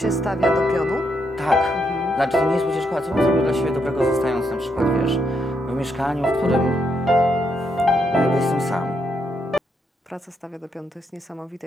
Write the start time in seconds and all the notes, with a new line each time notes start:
Already playing: C2 C3 B3 D4 E4
0.43 G4 B4 E5
1.52 B4 E5 G5
2.33 G4 B4 E5
3.11 C2 B2 C3 D4
3.16 E4 G4 B4 D5
4.00 E4 G4 C5
4.77 C2 C3 A#3 D4
4.81 E4
6.24 G4 A4 E5
6.42 F2 C3
6.48 A3 C4
6.54 G5
7.07 A4 C5 F5
7.77 F5
7.87 G5
8.13 C3 F3 D4 F4 G4 A4 E5
9.54 D5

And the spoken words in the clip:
cię stawia do pionu. Tak. Mhm. Znaczy to nie jest ucieczka, a co bym zrobił dla siebie dobrego zostając na przykład, wiesz, Mhm. w mieszkaniu, w którym No. jakby jestem sam. Praca stawia do pionu, to jest niesamowite.